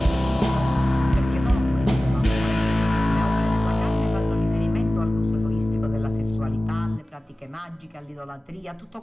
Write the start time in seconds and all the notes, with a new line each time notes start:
Already playing: C3 E3 G3 C4 E4
0.05 C2, kick
0.41 C2, snare, open hi-hat
0.76 C2
1.13 C2, kick, open hi-hat
1.50 C2, kick
1.86 B1, snare, open hi-hat
2.24 A1 A2 E3 A3 C#4 E4, kick, ride